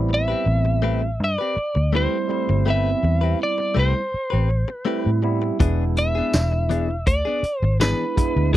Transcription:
0.00 0.33 A1 medium
0.00 1.06 G3 medium
0.00 1.06 B3 medium
0.00 1.06 C4 medium
0.00 1.06 E4 medium
0.09 muted clean electric guitar stroke soft
0.14 1.24 E5 loud
0.28 0.45 C4 soft
0.28 0.46 G4 soft
0.28 0.46 B4 soft
0.46 1.20 A1 medium
0.46 muted clean electric guitar stroke soft
0.65 muted clean electric guitar stroke soft
0.82 1.02 A3 medium
0.82 1.02 C4 medium
0.82 1.02 G4 medium
0.82 1.01 B4 medium
1.02 muted clean electric guitar stroke soft
1.20 1.36 G2 loud
1.24 1.92 D5 medium
1.38 1.56 C4 soft
1.38 1.56 G4 soft
1.38 1.56 B4 soft
1.56 muted clean electric guitar stroke soft
1.56 muted fingered electric bass stroke soft
1.75 2.06 D2 medium
1.75 muted clean electric guitar stroke soft
1.93 2.27 G3 medium
1.93 2.16 A3 medium
1.93 2.27 A3 medium
1.93 2.16 C4 medium
1.93 2.27 C4 medium
1.93 2.27 E4 medium
1.93 2.17 G4 medium
1.93 2.17 B4 medium
1.93 2.64 C5 medium
2.28 2.62 G3 medium
2.28 2.62 A3 medium
2.28 2.63 C4 medium
2.28 2.63 E4 medium
2.28 muted clean electric guitar stroke soft
2.49 2.94 G1 medium
2.49 muted clean electric guitar stroke soft
2.65 3.99 G3 medium
2.65 2.89 A3 medium
2.65 3.99 B3 medium
2.65 4.00 C4 medium
2.65 2.90 C4 medium
2.65 4.00 E4 medium
2.65 2.90 G4 medium
2.65 2.90 B4 medium
2.70 3.38 E5 medium
3.03 3.33 E2 medium
3.03 muted clean electric guitar stroke soft
3.21 3.39 C4 soft
3.21 3.39 G4 soft
3.21 3.40 B4 medium
3.39 3.76 D5 medium
3.39 muted clean electric guitar stroke soft
3.58 muted clean electric guitar stroke soft
3.75 3.92 C2 medium
3.75 3.95 A3 medium
3.75 3.95 C4 medium
3.75 3.94 G4 medium
3.75 3.94 B4 medium
3.79 4.71 C5 medium
3.95 muted clean electric guitar stroke soft
4.14 muted fingered electric bass stroke soft
4.30 4.63 A1 medium
4.30 4.49 C4 soft
4.30 4.49 G4 soft
4.30 4.49 B4 soft
4.49 muted clean electric guitar stroke soft
4.68 5.21 B4 medium
4.68 muted clean electric guitar stroke soft
4.85 5.20 G3 medium
4.85 5.09 A3 medium
4.85 5.20 A3 medium
4.85 5.09 C4 medium
4.85 5.20 C4 medium
4.85 5.20 E4 medium
4.85 5.10 G4 medium
4.85 5.10 B4 medium
5.06 5.50 A2 medium
5.22 5.56 G3 medium
5.22 5.57 B3 medium
5.22 5.57 C4 medium
5.22 5.57 E4 medium
5.22 muted clean electric guitar stroke soft
5.42 muted clean electric guitar stroke soft
5.60 6.20 E1 medium
5.60 5.83 E3 medium
5.60 6.93 G#3 medium
5.60 6.93 B3 medium
5.60 5.83 B3 medium
5.60 6.94 D4 medium
5.60 5.83 D4 medium
5.60 6.94 E4 medium
5.60 5.84 G#4 medium
5.60 kick loud
5.60 closed hi-hat medium
5.96 7.07 E5 loud
5.96 muted clean electric guitar stroke soft
5.96 closed hi-hat medium
6.15 6.33 B3 soft
6.15 6.34 D4 soft
6.15 6.33 G#4 medium
6.33 7.07 E1 medium
6.33 muted clean electric guitar stroke soft
6.33 snare loud
6.33 closed hi-hat medium
6.33 tambourine loud
6.52 muted clean electric guitar stroke soft
6.69 6.89 E3 medium
6.69 6.90 B3 medium
6.69 6.89 D4 medium
6.69 6.88 G#4 medium
6.69 closed hi-hat medium
6.89 muted clean electric guitar stroke soft
7.07 7.23 D2 loud
7.07 7.58 D5 medium
7.07 kick medium
7.07 closed hi-hat medium
7.25 7.43 B3 soft
7.25 7.44 D4 soft
7.25 7.43 G#4 soft
7.43 muted fingered electric bass stroke soft
7.43 muted clean electric guitar stroke soft
7.43 closed hi-hat medium
7.58 7.93 G#1 medium
7.58 7.77 C5 medium
7.63 muted clean electric guitar stroke soft
7.79 8.03 E3 medium
7.79 8.13 G#3 medium
7.79 8.14 B3 medium
7.79 8.04 B3 medium
7.79 8.14 D4 soft
7.79 8.04 D4 medium
7.79 8.14 E4 medium
7.79 8.04 G#4 medium
7.79 8.50 B4 medium
7.79 snare medium
7.79 closed hi-hat medium
7.79 tambourine loud
8.16 8.50 G#3 medium
8.16 8.50 B3 medium
8.16 8.50 D4 medium
8.16 8.51 E4 medium
8.16 muted clean electric guitar stroke soft
8.16 kick medium
8.16 closed hi-hat medium
8.36 8.56 D2 medium
8.36 muted clean electric guitar stroke soft
8.52 8.56 E3 medium
8.52 8.56 G#3 medium
8.52 8.56 B3 medium
8.52 8.56 D4 medium

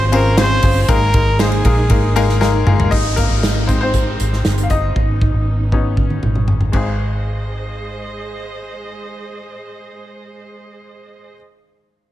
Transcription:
0.00 0.60 G#1 loud
0.00 0.89 G#2 medium
0.00 0.88 F3 medium
0.00 0.88 G#3 medium
0.00 0.12 C4 loud
0.00 0.88 C4 medium
0.00 0.12 C#4 loud
0.00 0.88 C#4 medium
0.00 0.12 F4 loud
0.00 0.12 G#4 medium
0.00 0.12 C5 loud
0.00 0.90 D#5 medium
0.06 0.16 C5 medium
0.12 0.33 C4 loud
0.12 0.33 C#4 medium
0.12 0.33 F4 medium
0.12 0.33 G#4 loud
0.12 0.39 A#4 medium
0.12 0.33 C5 loud
0.12 ride medium
0.37 0.58 C4 loud
0.37 0.58 C#4 medium
0.37 0.58 F4 medium
0.37 0.58 G#4 medium
0.37 0.58 C5 loud
0.37 0.82 C5 loud
0.37 snare loud
0.37 ride medium
0.63 0.87 G1 loud
0.63 0.84 C4 medium
0.63 0.84 C#4 medium
0.63 0.84 F4 medium
0.63 0.84 G#4 medium
0.63 0.84 C5 medium
0.63 kick medium
0.63 open hi-hat medium
0.63 ride medium
0.82 0.92 C5 medium
0.88 1.61 G#1 loud
0.88 1.61 G#2 medium
0.88 1.61 D#3 medium
0.88 1.09 G#3 loud
0.88 2.90 G#3 medium
0.88 1.09 A#3 loud
0.88 2.91 A#3 medium
0.88 1.09 D#4 loud
0.88 2.91 D#4 medium
0.88 1.09 G#4 loud
0.88 1.09 A#4 loud
0.88 1.41 A#4 loud
0.88 kick loud
0.88 hi-hat pedal medium
0.88 ride medium
1.13 1.35 G#3 medium
1.13 1.34 A#3 medium
1.13 1.35 D#4 medium
1.13 1.35 G#4 medium
1.13 1.35 A#4 medium
1.13 kick loud
1.13 ride medium
1.39 1.60 G#3 medium
1.39 1.60 A#3 medium
1.39 1.60 D#4 medium
1.39 1.60 G#4 medium
1.39 2.38 G#4 medium
1.39 1.60 C5 medium
1.39 snare loud
1.39 ride medium
1.52 ride soft
1.65 1.89 A#1 loud
1.65 1.86 G#3 medium
1.65 1.86 A#3 medium
1.65 1.86 D#4 medium
1.65 1.86 G#4 medium
1.65 1.86 A#4 medium
1.65 kick medium
1.65 ride medium
1.90 2.63 G#1 loud
1.90 2.11 G#3 medium
1.90 2.11 A#3 medium
1.90 2.11 D#4 medium
1.90 2.11 G#4 medium
1.90 2.11 A#4 medium
1.90 kick loud
1.90 ride medium
2.16 2.37 G#3 loud
2.16 2.36 A#3 loud
2.16 2.37 D#4 loud
2.16 2.36 G#4 loud
2.16 2.37 A#4 loud
2.16 ride medium
2.29 snare soft
2.41 2.62 G#3 loud
2.41 2.62 A#3 loud
2.41 2.62 D#4 loud
2.41 2.62 G#4 loud
2.41 2.62 A#4 loud
2.41 snare medium
2.67 2.90 G1 loud
2.67 2.87 G#3 medium
2.67 2.87 A#3 medium
2.67 2.87 D#4 medium
2.67 2.88 G#4 medium
2.67 2.87 A#4 medium
2.67 mid tom medium
2.80 floor tom loud
2.91 3.28 G#1 medium
2.91 4.94 G#3 medium
2.91 4.94 C4 medium
2.91 6.70 D#4 medium
2.91 3.17 D#4 medium
2.91 3.18 D#5 loud
2.91 kick medium
2.91 crash medium
2.91 downlifter medium
3.16 3.66 A#3 medium
3.16 3.70 A#4 medium
3.16 kick medium
3.16 closed hi-hat medium
3.30 4.16 G#1 medium
3.43 snare loud
3.43 closed hi-hat medium
3.67 4.02 G#3 medium
3.67 3.81 C4 medium
3.67 4.03 D#4 medium
3.67 3.79 C5 medium
3.67 kick medium
3.67 closed hi-hat medium
3.81 4.60 C4 medium
3.81 4.59 C5 medium
3.94 kick medium
3.94 closed hi-hat medium
4.20 4.44 G#1 medium
4.20 closed hi-hat medium
4.33 snare soft
4.45 4.69 G1 medium
4.45 snare medium
4.45 closed hi-hat medium
4.58 closed hi-hat soft
4.63 4.70 F5 soft
4.70 4.94 G1 medium
4.70 5.72 D#4 medium
4.70 6.45 D#5 medium
4.70 kick medium
4.70 closed hi-hat medium
4.95 5.31 G#1 medium
4.95 6.72 B3 medium
4.95 6.72 C#4 medium
4.95 kick medium
5.21 kick medium
5.34 6.19 G#1 medium
5.72 6.06 B3 soft
5.72 6.07 C#4 soft
5.72 6.07 D#4 medium
5.72 kick medium
5.97 kick medium
5.97 high tom soft
6.10 high tom soft
6.23 6.71 G#1 medium
6.23 mid tom medium
6.35 mid tom soft
6.48 mid tom medium
6.61 mid tom medium
6.72 11.34 G#1 medium
6.72 11.33 G#3 medium
6.72 11.34 C4 medium
6.72 11.35 D#4 medium
6.72 11.33 G#4 medium
6.72 11.36 G#4 medium
6.72 11.33 C5 medium
6.72 11.33 D#5 medium
6.72 kick medium
6.72 crash medium

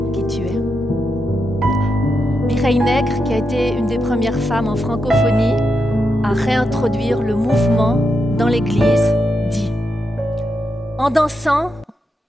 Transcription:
0.00 1.60 G1 medium
0.00 0.90 E3 soft
0.00 0.53 A#3 soft
0.00 0.39 E4 soft
0.00 0.16 G4 soft
0.00 1.63 C6 loud
0.16 0.76 G4 soft
0.53 1.12 A#3 soft
0.90 1.49 E3 soft
1.28 1.65 G2 soft
1.62 5.08 G#1 medium
1.62 2.79 B5 medium
2.03 2.65 D3 soft
2.42 3.04 B3 soft
2.80 3.42 F4 soft
2.80 3.96 G#5 medium
3.20 3.81 D4 soft
3.58 4.20 F4 soft
3.96 4.58 B3 soft
4.34 4.96 D3 soft
4.74 5.13 G#2 soft
5.10 7.48 A1 medium
5.10 7.51 E5 loud
5.51 6.14 C#3 medium
5.91 6.54 A3 medium
6.30 6.94 G4 soft
6.71 7.36 C#4 medium
7.10 7.51 G4 soft
7.49 8.78 A#1 medium
7.49 8.79 D5 medium
7.93 8.64 D3 soft
8.37 8.78 D4 soft
8.37 8.79 F4 soft
8.77 11.84 A1 medium
8.77 11.84 E3 soft
8.77 11.84 A3 soft
8.77 10.18 D5 loud
8.82 11.84 A4 soft
10.18 11.84 C#5 medium

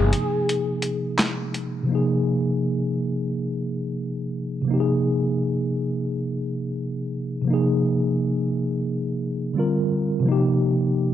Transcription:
0.00 0.11 G1 medium
0.00 1.81 C3 medium
0.00 1.82 F3 medium
0.00 1.84 A#3 medium
0.00 1.85 D#4 medium
0.00 1.53 G#4 loud
0.00 1.87 G#4 medium
0.13 closed hi-hat medium
0.49 closed hi-hat medium
0.82 closed hi-hat medium
1.19 snare loud
1.19 clap medium
1.19 closed hi-hat medium
1.54 closed hi-hat medium
1.83 4.60 C3 medium
1.83 4.62 F3 medium
1.89 4.63 A#3 medium
1.89 4.65 D#4 medium
1.95 4.66 G#4 medium
4.62 7.39 C3 medium
4.62 7.41 F3 medium
4.68 7.42 A#3 medium
4.68 7.44 D#4 medium
4.74 4.78 G4 medium
4.80 7.48 G#4 medium
7.42 9.49 C3 medium
7.42 9.50 F3 medium
7.47 9.52 A#3 medium
7.47 9.53 D#4 medium
7.54 9.55 G#4 medium
9.54 10.24 D3 medium
9.54 10.25 G3 medium
9.54 10.26 C4 medium
9.58 10.26 F4 medium
9.58 10.27 A#4 medium
10.20 11.13 C3 medium
10.20 11.13 F3 medium
10.26 11.13 A#3 medium
10.26 11.13 D#4 medium
10.32 11.13 G4 medium

